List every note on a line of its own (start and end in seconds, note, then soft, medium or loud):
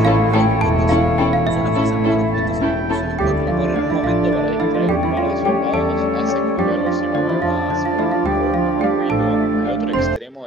0.00 0.49 A1 medium
0.00 0.48 A2 medium
0.00 0.58 A3 medium
0.00 0.60 E4 medium
0.00 0.59 C#5 medium
0.05 0.14 C#4 medium
0.05 0.17 C#4 medium
0.05 0.13 E4 medium
0.05 0.16 E4 medium
0.05 0.14 A4 medium
0.05 0.32 F5 medium
0.05 0.35 F5 medium
0.33 0.44 C#4 medium
0.33 0.42 C#4 medium
0.33 0.42 E4 medium
0.33 0.44 E4 medium
0.33 0.41 A4 medium
0.33 0.62 G5 medium
0.33 0.60 G5 medium
0.61 1.34 E1 medium
0.61 1.34 E2 medium
0.61 1.47 A3 medium
0.61 1.47 E4 medium
0.61 1.46 C#5 medium
0.61 0.88 A5 medium
0.61 0.69 A5 medium
0.89 1.01 C#4 medium
0.89 0.99 C#4 medium
0.89 1.01 E4 medium
0.89 0.98 E4 medium
0.89 0.98 A4 medium
0.89 1.17 F5 medium
0.89 1.19 F5 medium
1.18 1.27 C#4 medium
1.18 1.30 C#4 medium
1.18 1.27 E4 medium
1.18 1.30 E4 medium
1.18 1.26 A4 medium
1.18 1.32 G5 medium
1.18 1.26 G5 medium
1.33 1.39 F5 medium
1.33 1.47 F5 medium
1.46 2.20 A1 medium
1.46 2.20 A2 medium
1.46 2.88 A3 medium
1.46 2.89 E4 medium
1.46 2.26 C#5 medium
1.46 2.87 E5 medium
1.46 2.86 E5 medium
1.75 1.84 C#4 medium
1.75 1.87 C#4 medium
1.75 1.84 E4 medium
1.75 1.87 E4 medium
1.75 1.83 A4 medium
2.04 2.13 C#4 medium
2.04 2.15 C#4 medium
2.04 2.13 E4 medium
2.04 2.15 E4 soft
2.04 2.12 A4 medium
2.33 3.05 E1 medium
2.33 3.05 E2 medium
2.33 2.46 A5 medium
2.61 2.72 C#4 medium
2.61 2.70 C#4 medium
2.61 2.70 E4 medium
2.61 2.72 E4 medium
2.61 2.70 A4 soft
2.61 2.93 G5 medium
2.89 2.98 C#4 soft
2.89 3.02 C#4 medium
2.89 2.99 E4 soft
2.89 3.02 E4 medium
2.89 2.97 A4 medium
2.89 3.19 A5 medium
3.19 3.88 D2 medium
3.19 3.46 G3 medium
3.19 4.85 A3 medium
3.19 4.85 D4 medium
3.19 3.32 G4 medium
3.19 4.85 D5 medium
3.19 3.45 G5 medium
3.47 3.76 F3 medium
3.47 3.75 F4 medium
3.47 3.74 F5 medium
3.76 3.82 D3 medium
3.76 3.97 A3 medium
3.76 3.90 D4 medium
3.76 3.89 D5 medium
3.76 3.98 D5 medium
3.76 3.97 F5 medium
3.90 3.96 E3 medium
3.90 3.97 E4 medium
3.90 4.03 E5 medium
4.04 4.72 A1 medium
4.04 4.33 F3 medium
4.04 4.34 F4 medium
4.04 4.30 F5 medium
4.32 4.41 D3 medium
4.32 4.61 D4 medium
4.32 4.59 D5 medium
4.59 4.67 E3 medium
4.59 4.82 A3 medium
4.59 4.74 E4 medium
4.59 4.81 D5 medium
4.59 4.74 E5 medium
4.59 4.82 F5 medium
4.75 4.89 F3 medium
4.75 4.89 F4 medium
4.75 4.88 F5 medium
4.89 5.57 E2 medium
4.89 6.54 G3 medium
4.89 6.59 G3 medium
4.89 5.03 G3 medium
4.89 6.58 C#4 medium
4.89 4.96 G4 medium
4.89 6.55 C#5 medium
4.89 5.02 G5 medium
4.89 5.72 G5 medium
5.03 5.17 E3 medium
5.03 5.10 E4 medium
5.03 5.16 E5 medium
5.17 5.25 F3 medium
5.17 5.30 F4 medium
5.17 5.43 F5 medium
5.45 5.53 G3 medium
5.45 5.66 A3 medium
5.45 5.58 G4 medium
5.45 5.66 C#5 medium
5.45 5.72 G5 medium
5.45 5.67 G5 medium
5.73 6.41 E2 medium
5.73 6.56 A3 medium
5.73 6.56 A4 medium
5.73 5.80 E5 medium
5.73 6.54 A5 medium
6.01 6.08 D5 medium
6.29 6.51 A3 medium
6.29 6.35 C#5 soft
6.29 6.51 C#5 medium
6.29 6.50 G5 medium
6.57 7.25 F2 medium
6.57 9.65 F3 medium
6.57 9.90 F3 medium
6.57 6.85 G3 medium
6.57 9.90 D4 medium
6.57 6.71 G4 medium
6.57 7.40 D5 medium
6.57 9.62 D5 medium
6.57 6.84 G5 medium
6.86 7.14 F3 medium
6.86 6.98 F4 medium
6.86 7.12 F5 soft
7.14 7.28 D3 medium
7.14 7.35 A3 medium
7.14 7.30 D4 medium
7.14 7.35 D5 medium
7.14 7.27 D5 medium
7.14 7.35 F5 medium
7.28 7.34 E3 medium
7.28 7.42 E4 medium
7.28 7.42 E5 medium
7.41 8.09 F2 medium
7.41 7.50 F3 medium
7.41 7.55 F4 medium
7.41 7.68 F5 medium
7.41 8.24 A5 medium
7.70 7.76 D3 medium
7.70 7.76 D4 medium
7.70 7.83 D5 medium
7.84 7.98 F3 medium
7.84 7.98 F4 medium
7.84 7.98 F5 medium
7.98 8.11 E3 medium
7.98 8.19 A3 medium
7.98 8.12 E4 medium
7.98 8.19 D5 medium
7.98 8.11 E5 medium
7.98 8.19 F5 medium
8.11 8.17 F3 medium
8.11 8.28 F4 medium
8.11 8.25 F5 soft
8.25 8.93 D2 medium
8.25 8.33 G3 medium
8.25 8.54 G4 medium
8.25 8.52 G5 medium
8.25 9.08 G5 medium
8.53 8.61 F3 medium
8.53 8.82 F4 medium
8.53 8.80 F5 medium
8.81 8.89 G3 medium
8.81 9.02 A3 medium
8.81 9.10 G4 medium
8.81 9.03 D5 medium
8.81 9.03 F5 medium
8.81 9.07 G5 medium
9.10 9.77 A1 medium
9.10 9.92 A3 medium
9.10 9.65 A4 medium
9.10 9.37 F5 medium
9.10 9.89 A5 medium
9.39 9.45 E5 medium
9.65 9.86 A3 medium
9.65 9.86 D5 medium
9.65 9.73 D5 medium
9.65 9.87 F5 medium
9.93 10.16 F1 medium
9.93 10.16 A3 medium
9.93 10.01 C4 medium
9.93 10.16 C4 medium
9.93 10.16 C5 medium
9.93 10.16 C6 medium